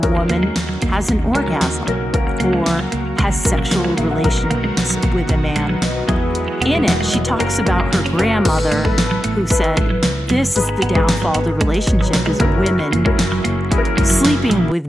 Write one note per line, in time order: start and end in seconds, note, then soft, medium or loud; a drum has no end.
0.00 0.22 D#2 medium
0.00 4.21 C#3 medium
0.00 6.05 F#3 medium
0.00 4.21 A#3 medium
0.00 0.91 C#4 medium
0.00 0.91 D#4 medium
0.00 2.12 D#4 medium
0.00 0.91 F#4 medium
0.00 4.20 F#4 medium
0.00 0.91 A#4 medium
0.00 0.15 B4 medium
0.00 kick loud
0.00 closed hi-hat medium
0.17 muted clean electric guitar stroke soft
0.29 0.49 D#2 medium
0.29 0.40 A#3 medium
0.29 closed hi-hat medium
0.43 0.53 G#3 medium
0.56 0.75 D#2 medium
0.56 muted clean electric guitar stroke soft
0.56 snare loud
0.56 closed hi-hat medium
0.69 0.79 F#3 medium
0.82 1.01 D#2 medium
0.82 0.92 A#3 medium
0.82 kick medium
0.82 closed hi-hat medium
1.08 1.35 D#2 medium
1.08 muted clean electric guitar stroke soft
1.08 kick medium
1.08 closed hi-hat medium
1.34 1.54 C#2 medium
1.34 1.45 G#3 medium
1.34 1.79 C#4 medium
1.34 1.79 D#4 medium
1.34 1.79 F#4 medium
1.34 1.79 A#4 medium
1.34 closed hi-hat medium
1.48 1.58 F#3 medium
1.61 1.80 D#2 medium
1.61 snare loud
1.61 closed hi-hat medium
1.87 2.14 B1 medium
1.87 1.97 F#3 medium
1.87 2.09 C#4 medium
1.87 2.10 D#4 medium
1.87 2.10 F#4 medium
1.87 2.10 A#4 medium
1.87 closed hi-hat medium
2.13 2.33 C#2 medium
2.13 3.01 A#3 medium
2.13 3.02 C#4 medium
2.13 3.02 F#4 medium
2.13 4.22 A#4 medium
2.13 3.02 A#4 medium
2.13 kick loud
2.13 closed hi-hat medium
2.27 muted clean electric guitar stroke soft
2.40 2.59 C#2 medium
2.40 2.50 A#3 medium
2.40 closed hi-hat medium
2.53 2.63 G#3 medium
2.66 2.86 C#2 medium
2.66 muted clean electric guitar stroke soft
2.66 snare loud
2.66 closed hi-hat medium
2.79 2.90 F#3 medium
2.92 3.12 C#2 medium
2.92 3.02 A#3 medium
2.92 closed hi-hat medium
3.18 3.38 C#2 medium
3.18 3.29 G#3 medium
3.18 kick medium
3.18 closed hi-hat medium
3.45 3.64 B1 medium
3.45 3.89 A#3 medium
3.45 3.71 C#4 medium
3.45 3.72 F#4 medium
3.45 3.70 A#4 medium
3.45 muted clean electric guitar stroke soft
3.45 kick medium
3.45 closed hi-hat medium
3.59 3.69 F#3 medium
3.71 3.91 C#2 medium
3.71 3.85 C#4 medium
3.71 3.84 A#4 medium
3.71 muted clean electric guitar stroke soft
3.71 snare loud
3.71 closed hi-hat medium
3.84 3.95 G#3 medium
3.84 3.98 E4 medium
3.84 3.97 C#5 medium
3.97 4.17 A#1 medium
3.97 4.08 A#3 medium
3.97 4.11 G#4 medium
3.97 4.10 E5 medium
3.97 closed hi-hat medium
4.11 4.23 A#4 medium
4.11 4.36 F#5 medium
4.24 4.43 B1 medium
4.24 6.07 D#3 medium
4.24 5.12 B3 medium
4.24 7.37 B3 medium
4.24 5.12 D#4 medium
4.24 8.41 F#4 medium
4.24 5.12 F#4 medium
4.24 6.07 A#4 medium
4.24 5.12 A#4 medium
4.24 kick loud
4.24 closed hi-hat medium
4.38 muted clean electric guitar stroke soft
4.50 4.70 B1 medium
4.50 4.61 A#3 medium
4.50 closed hi-hat medium
4.64 4.74 G#3 medium
4.77 4.96 B1 medium
4.77 muted clean electric guitar stroke soft
4.77 snare loud
4.77 closed hi-hat medium
4.90 5.00 F#3 medium
5.03 5.22 B1 medium
5.03 5.13 A#3 medium
5.03 kick medium
5.03 closed hi-hat medium
5.29 5.48 B1 loud
5.29 muted clean electric guitar stroke soft
5.29 kick medium
5.29 closed hi-hat medium
5.56 5.75 A#1 medium
5.56 5.66 G#3 medium
5.56 closed hi-hat medium
5.69 5.79 F#3 medium
5.69 5.82 D#4 soft
5.69 5.82 B4 medium
5.82 6.01 B1 loud
5.82 5.95 F#4 medium
5.82 5.95 D#5 medium
5.82 snare loud
5.82 closed hi-hat medium
5.95 6.21 D#4 medium
5.95 6.20 B4 medium
6.07 6.47 E2 medium
6.07 7.39 E3 medium
6.07 7.39 F#3 medium
6.07 6.19 F#3 medium
6.07 7.39 G#3 medium
6.07 6.96 B3 medium
6.07 6.87 E4 medium
6.07 6.87 F#4 medium
6.07 6.88 G#4 medium
6.07 kick medium
6.07 closed hi-hat medium
6.35 closed hi-hat medium
6.48 muted clean electric guitar stroke soft
6.61 6.80 E1 medium
6.61 6.72 B3 medium
6.61 closed hi-hat medium
6.75 6.85 G#3 medium
6.87 7.06 E1 loud
6.87 7.00 A#4 soft
6.87 7.00 F#5 medium
6.87 muted clean electric guitar stroke soft
6.87 snare loud
6.87 closed hi-hat medium
7.00 7.11 G#3 medium
7.00 7.13 F#4 medium
7.00 7.13 D#5 medium
7.13 7.33 E1 medium
7.13 7.24 F#3 medium
7.13 7.26 E4 medium
7.13 7.26 C#5 medium
7.13 closed hi-hat medium
7.26 7.52 D#4 medium
7.26 7.51 B4 medium
7.38 7.59 F#1 medium
7.38 8.45 A#2 medium
7.38 8.45 C#3 medium
7.38 8.44 F#3 medium
7.38 7.61 A#3 medium
7.38 7.50 A#3 medium
7.38 7.62 C#4 medium
7.38 8.45 C#4 medium
7.38 7.62 F#4 medium
7.38 7.62 A#4 loud
7.38 closed hi-hat medium
7.54 closed hi-hat soft
7.65 7.86 F#1 medium
7.65 8.10 A#3 medium
7.65 8.10 C#4 medium
7.65 8.10 F#4 medium
7.65 8.11 A#4 medium
7.65 muted clean electric guitar stroke soft
7.65 kick medium
7.65 closed hi-hat medium
7.80 7.90 A#3 medium
7.92 8.12 F#1 medium
7.92 muted clean electric guitar stroke soft
7.92 snare loud
7.92 closed hi-hat medium
8.06 8.16 C#4 medium
8.06 closed hi-hat soft
8.18 8.38 F#1 loud
8.18 8.41 A#3 medium
8.18 8.41 C#4 medium
8.18 8.29 C#4 medium
8.18 8.41 F#4 medium
8.18 8.41 A#4 medium
8.18 closed hi-hat medium
8.44 8.64 A1 loud
8.44 8.78 B3 medium
8.44 8.78 E4 medium
8.44 8.78 A4 medium
8.44 8.78 B4 medium
8.44 kick loud
8.44 closed hi-hat medium
8.44 crash medium
8.59 muted clean electric guitar stroke soft
8.72 8.91 A1 loud
8.72 8.82 A3 medium
8.72 closed hi-hat medium
8.83 8.95 G#3 medium
8.83 9.39 B3 medium
8.83 9.39 E4 medium
8.83 9.39 A4 medium
8.83 9.40 B4 medium
8.83 kick medium
8.98 9.18 A1 loud
8.98 muted clean electric guitar stroke soft
8.98 snare loud
8.98 closed hi-hat medium
9.11 9.21 F#3 medium
9.24 9.53 A1 medium
9.24 9.34 A3 medium
9.24 closed hi-hat medium
9.50 10.38 B3 medium
9.50 10.38 E4 medium
9.50 10.39 A4 medium
9.50 10.39 B4 medium
9.50 muted clean electric guitar stroke soft
9.50 kick medium
9.50 closed hi-hat medium
9.64 closed hi-hat soft
9.77 9.96 A1 loud
9.77 9.87 G#3 medium
9.77 kick loud
9.77 closed hi-hat medium
9.90 10.00 F#3 medium
10.03 10.32 C#2 medium
10.03 snare loud
10.03 closed hi-hat loud
10.29 10.49 F#1 medium
10.29 10.40 F#3 medium
10.29 closed hi-hat medium
10.55 10.75 G#1 loud
10.55 10.89 B3 medium
10.55 10.89 D#4 medium
10.55 10.89 G#4 medium
10.55 10.89 B4 medium
10.55 closed hi-hat medium
10.69 muted clean electric guitar stroke soft
10.82 11.01 G#1 loud
10.82 10.92 B3 medium
10.82 closed hi-hat medium
10.95 11.06 G#3 medium
10.95 11.50 B3 medium
10.95 11.50 D#4 medium
10.95 11.50 G#4 medium
10.95 11.51 B4 medium
10.95 kick medium
11.09 11.28 G#1 loud
11.09 muted clean electric guitar stroke soft
11.09 snare loud
11.09 closed hi-hat loud
11.22 11.32 F#3 medium
11.34 11.63 G#1 loud
11.34 11.45 B3 medium
11.34 closed hi-hat medium
11.61 11.71 G#3 medium
11.61 kick medium
11.61 closed hi-hat medium
11.74 11.88 F#4 medium
11.74 11.87 D#5 medium
11.74 closed hi-hat soft
11.87 12.06 G#1 loud
11.87 12.00 C#5 medium
11.87 muted clean electric guitar stroke soft
11.87 kick loud
11.87 closed hi-hat medium
12.01 12.11 F#3 medium
12.01 12.26 D#4 medium
12.01 12.26 B4 medium
12.13 12.33 B1 medium
12.13 muted clean electric guitar stroke soft
12.13 snare loud
12.13 closed hi-hat medium
12.26 12.37 G#3 medium
12.26 12.53 B3 medium
12.26 12.52 G#4 medium
12.40 12.78 F#1 loud
12.40 12.50 A#3 medium
12.40 12.95 C#4 medium
12.40 12.95 E4 medium
12.40 12.95 F#4 medium
12.40 12.96 A#4 medium
12.40 kick loud
12.40 closed hi-hat medium
12.66 14.72 C#3 medium
12.66 14.72 E3 medium
12.66 14.72 F#3 medium
12.66 14.72 A#3 medium
12.66 14.72 E4 medium
12.66 closed hi-hat medium
12.79 muted clean electric guitar stroke soft
12.93 13.12 F#1 medium
12.93 13.03 A#3 medium
12.93 closed hi-hat medium
13.05 13.16 G#3 medium
13.05 13.61 C#4 medium
13.05 13.61 E4 medium
13.05 13.61 F#4 medium
13.05 13.61 A#4 medium
13.05 kick medium
13.19 13.38 F#1 loud
13.19 muted clean electric guitar stroke soft
13.19 snare loud
13.19 closed hi-hat medium
13.32 13.42 F#3 medium
13.44 13.74 F#1 medium
13.44 13.55 A#3 medium
13.44 closed hi-hat medium
13.71 14.59 C#4 medium
13.71 14.59 E4 medium
13.71 14.60 F#4 medium
13.71 13.78 G#4 medium
13.71 muted clean electric guitar stroke soft
13.71 kick medium
13.71 closed hi-hat medium
13.78 14.63 A#4 medium
13.85 closed hi-hat soft
13.97 14.17 F#1 medium
13.97 14.08 G#3 medium
13.97 kick loud
13.97 closed hi-hat medium
14.10 14.21 F#3 medium
14.24 14.43 F#1 medium
14.24 snare loud
14.24 closed hi-hat loud
14.50 14.69 A#1 medium
14.50 14.60 F#3 medium
14.50 closed hi-hat medium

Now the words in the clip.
woman has an orgasm or has sexual relations with a man. In it, she talks about her grandmother who said, This is the downfall of the relationship is women sleeping with